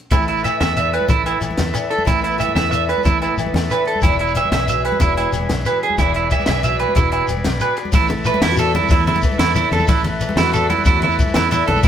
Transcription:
0.11 A1 A2 E4 A4 B4 E5, kick, closed hi-hat, muted conga, low conga, low agogo, shekere
0.21 shekere
0.28 E4, closed hi-hat
0.37 shekere
0.44 E3 E5, closed hi-hat, low agogo, shekere
0.60 E2 E4 E5, snare, closed hi-hat, muted conga, low conga, low agogo
0.68 low conga
0.76 E2 E5, closed hi-hat, shekere
0.85 low conga
0.93 E4 B4, closed hi-hat, low agogo
1.01 high conga
1.09 A1 E4, muted steel-string acoustic guitar stroke, kick, closed hi-hat, muted conga, low conga, shekere
1.26 B3 E4, closed hi-hat, low agogo, shekere
1.41 A1 E3, closed hi-hat, low agogo, shekere
1.51 high conga
1.58 E2 E4, snare, closed hi-hat, muted conga, low conga
1.66 shekere
1.74 E2, muted clean electric guitar stroke, closed hi-hat, low agogo, shekere
1.90 E4 A4, closed hi-hat
1.99 high conga
2.05 A1 A2 E4, kick, closed hi-hat, muted conga, low conga, low agogo, shekere
2.22 B3 E4, closed hi-hat
2.31 shekere
2.38 E3 E5, closed hi-hat, low agogo, shekere
2.49 high conga, low conga
2.55 E2 E5, snare, closed hi-hat, muted conga, low conga, low agogo
2.65 low conga
2.71 E2 E5, closed hi-hat, shekere
2.89 E4 B4, closed hi-hat, low agogo
2.98 high conga
3.03 A1 A2 E4, kick, closed hi-hat, muted conga, low conga, shekere
3.22 B3 E4, closed hi-hat, low agogo, shekere
3.37 A1 E3, closed hi-hat, low agogo, shekere
3.46 high conga
3.54 E2 E4, snare, closed hi-hat, muted conga, low conga
3.63 shekere
3.70 E2 B4, closed hi-hat, low agogo, shekere
3.85 E4 A4, closed hi-hat
3.96 high conga
4.01 E1 E2 E4 G#4, kick, closed hi-hat, muted conga, low conga, low agogo, shekere
4.12 shekere
4.19 G#3 E4, closed hi-hat
4.28 shekere
4.35 E3 E5, closed hi-hat, low agogo, shekere
4.45 high conga, low conga
4.51 B1 G#4 E5, snare, closed hi-hat, muted conga, low conga, low agogo
4.68 B2 E5, closed hi-hat, shekere
4.77 low conga
4.85 B3 B4, closed hi-hat, low agogo
4.92 high conga
5.00 E1 E2 E4 G#4, kick, closed hi-hat, muted conga, low conga, shekere
5.17 G#3 E4, closed hi-hat, low agogo, shekere
5.32 E1 E3, closed hi-hat, low agogo, shekere
5.41 high conga
5.49 B1, muted steel-string acoustic guitar stroke, snare, closed hi-hat, muted conga, low conga
5.58 shekere
5.65 B2 B4, closed hi-hat, low agogo, shekere
5.83 G#4, muted steel-string acoustic guitar stroke, closed hi-hat
5.90 high conga
5.98 E1 E2 E4 G#4 D5, kick, closed hi-hat, muted conga, low conga, low agogo, shekere
6.14 E4, closed hi-hat, shekere
6.31 E3 E5, kick, closed hi-hat, low agogo, shekere
6.40 high conga, low conga, shekere
6.46 B1 G#4 E5, snare, closed hi-hat, muted conga, low conga, low agogo
6.56 shekere
6.63 B2 E5, closed hi-hat, shekere
6.73 low conga
6.80 B3 B4, closed hi-hat, low conga, low agogo
6.89 high conga, low conga
6.95 E1 E4, muted steel-string acoustic guitar stroke, kick, closed hi-hat, muted conga, low conga, shekere
7.05 low conga
7.12 E4, muted steel-string acoustic guitar stroke, closed hi-hat, low conga, low agogo
7.21 low conga
7.28 E1, closed hi-hat, low conga, low agogo, shekere
7.37 high conga, low conga
7.44 B1 B4, snare, closed hi-hat, muted conga, low conga
7.60 B2 B4, closed hi-hat, low agogo, shekere
7.76 B3, muted clean electric guitar stroke, closed hi-hat, shekere
7.85 high conga
7.92 A1 A2 E4 A4 E5, muted steel-string acoustic guitar stroke, kick, ride, muted conga, low conga, shekere
7.96 B4
8.07 E4, ride, low conga, shekere
8.18 low conga
8.25 E3 B4, ride, shekere
8.34 muted conga, high conga
8.41 E2 E4, snare, ride, low conga
8.51 F#4
8.57 E2 A4, ride, shekere
8.74 E4, ride, muted conga, low conga
8.83 high conga, low conga
8.89 E2 A2 E4, muted steel-string acoustic guitar stroke, kick, ride, shekere
9.07 E4, ride, low conga
9.14 muted conga, shekere
9.22 E3, kick, ride, shekere
9.31 high conga, low conga, shekere
9.39 E2 E4, snare, ride, low conga
9.48 low conga
9.55 E2 E4, ride, muted conga, shekere
9.64 low conga
9.71 E2 E4 A4, ride, low conga
9.78 high conga, shekere
9.87 A1 A2 E4 F#5, kick, ride, muted conga, low conga, shekere
10.04 E4, ride, low conga, shekere
10.13 low conga
10.20 E3, ride, shekere
10.29 muted conga, high conga
10.36 E2 E4 F#4, snare, ride, low conga
10.53 E2 A4, ride, shekere
10.70 E4, ride, muted conga
10.78 high conga, low conga
10.85 E2 A2 E4 F#4, kick, ride, shekere
11.02 E4, ride, low conga
11.11 shekere
11.19 E3, kick, ride, shekere
11.27 high conga, low conga, shekere
11.34 E2 E4, snare, ride, low conga
11.51 E2 E4, ride, muted conga, shekere
11.60 low conga
11.67 B1 E4 A4, ride, low conga
11.76 high conga, shekere
11.83 E1 E2 E4 G#4, kick, ride, muted conga, low conga, shekere

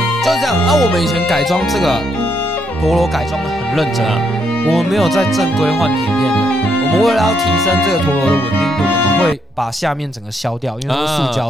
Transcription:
Already playing: A#4 C6
0.21 G4 A#5
0.49 F2 G#4 F5
0.91 D#5
1.04 G#3 C5 F5
1.45 G5
1.58 C#2 A#4 G#5
1.87 G5
2.14 A#3 G#4 F5
2.57 C#5
2.70 D#2 G4 A#4
3.29 G3
3.71 F3
3.84 A#2 G3
4.29 G#3
4.42 A#3 D#4 D#5
4.84 G3 C#4 C#5
4.97 G#2 C4 D#4 D#5
5.25 G#2 C4
5.39 G4 G5
5.52 G#2 C4 G#4 G#5
5.80 G#2 C4
5.94 A#4 A#5
6.07 G#2 C4 G#4 G#5
6.35 G#2 C4
6.50 G4 G5
6.63 G#2 C4 F4 F5
6.91 G#2 C4
7.06 D#4 D#5
7.18 F2 C#4 F4 F5
7.45 F2 C#4
7.71 F2 C#4
7.98 F2 C#4 C#5
8.25 G2 C#4 D#4 D#5
8.51 G2 C#4 D#4 D#5
8.78 G2 C#4 F4 F5
9.04 G2 C#4
9.19 D#4 D#5

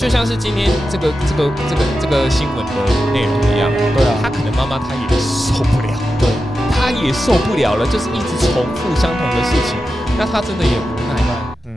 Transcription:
Already playing: G3
0.09 A1 A2 E3, kick, snare, ride
0.45 A1 A2 E3, snare, ride
0.64 C#2 A2 F#3, kick, snare, ride
1.00 C#2 A2 F#3, snare, ride
1.20 D2 A2 G3, kick, snare, ride
1.55 D2 A2 G3 B3, snare, ride
1.75 C#2 A2 G3 C#4, kick, snare, ride
1.96 E4
2.10 C#2 A2 G3, snare, ride
2.30 E1 E2 B2, kick, snare, ride
2.66 E1 E2 B2, snare, ride
2.71 B3
2.86 G#1 E2 C#3 G#3, kick, snare, ride
3.07 G#3
3.22 G#1 E2 C#3, snare, ride
3.42 A1 E2 D3, kick, snare, ride
3.78 A1 E2 D3, snare, ride
3.97 E2 D3, kick, snare, ride
4.33 G#1 E2 D3, snare, ride
4.52 E1 E2 B2, kick, snare, ride
4.88 E1 E2 B2, snare, ride
5.08 G#1 E2 C#3, kick, snare, ride
5.43 G#1 E2 C#3, snare, ride
5.63 A1 E2 D3, kick, snare, ride
5.98 A1 E2 D3, snare, ride
6.19 E2 D3, kick, snare, ride
6.55 A#1 E2 D3 G4, snare, ride
6.74 B1 B2 F#3 B4, kick, snare, ride
6.95 D4
7.10 B1 B2 F#3 D4, snare, ride
7.29 D#2 B2 G#3 G4, kick, snare, ride
7.50 B4
7.65 D#2 B2 G#3 D4, snare, ride
7.85 E2 B2 A3 D4, kick, snare, ride
8.05 G4
8.20 E2 B2 A3 B4, snare, ride
8.40 D#2 B2 A3 D4, kick, snare, ride
8.61 D4
8.75 D#2 B2 A3 B3, snare, ride
8.95 B1 B2 F#3, kick, snare, ride
9.31 B1 B2 F#3, snare, ride
9.51 D#2 B2 G#3, kick, snare, ride
9.86 D#2 B2 G#3, snare, ride
10.06 E2 B2 A3, kick, snare, ride
10.42 E2 B2 A3, snare, ride
10.62 D#2 B2 A3, kick, snare, ride
10.97 D#2 B2 A3, snare, ride
11.17 E1 E2 B2, kick, snare, crash, ride

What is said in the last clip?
就像是今天这个这个这个这个新闻的内容一样，对啊，他可能妈妈她也受不了，对。他也受不了了，就是一直重复相同的事情，那他真的也无奈，奈，嗯。